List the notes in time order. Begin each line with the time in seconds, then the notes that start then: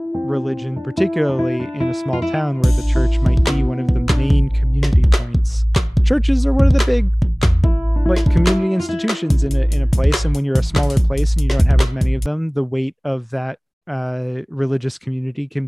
Already playing: E4
0.14 C4
0.76 D4
0.97 E4
1.29 D4
1.39 E4
1.60 D4
1.80 E4
2.13 F4
2.22 E4
2.63 A1 D4, kick, crash
2.95 E4
3.26 A1, kick
3.37 kick
3.46 B3, snare, clap
3.89 A1, kick
4.09 A1 D4, kick, snare, clap
4.30 A1, kick
4.83 snare
4.93 C2, kick
5.04 kick
5.13 snare, clap
5.34 A1, kick
5.75 A1, kick, snare, clap
5.97 A1, kick
6.59 E2, kick
6.71 A1, kick
6.80 snare, clap
7.22 A1, kick
7.42 E2, kick, snare, clap
7.64 A1 E4, kick
7.96 D4
8.05 E4
8.16 snare
8.26 A1 D4, kick
8.37 A1, kick
8.46 E4, snare, clap
8.79 F4
8.89 E4
9.09 snare, clap
9.30 A1, kick, closed hi-hat
9.51 closed hi-hat
9.72 closed hi-hat
9.93 A1, kick, closed hi-hat
10.04 kick
10.13 snare, clap, closed hi-hat
10.35 closed hi-hat
10.55 A1, kick, closed hi-hat
10.75 A1, kick, snare, clap, closed hi-hat
10.83 closed hi-hat
10.90 closed hi-hat
10.97 A1, kick, closed hi-hat
11.18 closed hi-hat
11.38 closed hi-hat
11.50 snare
11.60 C2, kick, closed hi-hat
11.71 kick
11.80 snare, clap, closed hi-hat
12.01 A1, kick, closed hi-hat
12.22 closed hi-hat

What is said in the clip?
religion particularly in a small town where the church might be one of the main community points. Churches are one of the big like community institutions in a in a place and when you're a smaller place and you don't have as many of them the weight of that uh religious community can